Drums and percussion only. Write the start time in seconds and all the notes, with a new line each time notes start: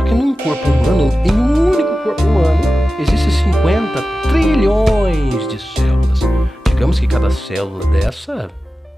0.39 crash
0.65 closed hi-hat
0.84 closed hi-hat
1.11 closed hi-hat
1.28 kick, cross-stick, closed hi-hat
1.55 closed hi-hat
1.73 closed hi-hat
2.18 closed hi-hat
2.45 closed hi-hat
2.63 closed hi-hat
2.89 closed hi-hat
3.07 kick, cross-stick, closed hi-hat
3.34 closed hi-hat
3.53 closed hi-hat
3.97 closed hi-hat
4.23 closed hi-hat
4.42 closed hi-hat
4.86 kick, cross-stick, closed hi-hat
5.13 closed hi-hat
5.31 closed hi-hat
5.76 closed hi-hat
6.03 closed hi-hat
6.21 closed hi-hat
6.65 kick, cross-stick, closed hi-hat
6.92 closed hi-hat
7.11 closed hi-hat
7.38 closed hi-hat
7.56 closed hi-hat
7.82 closed hi-hat
8.01 closed hi-hat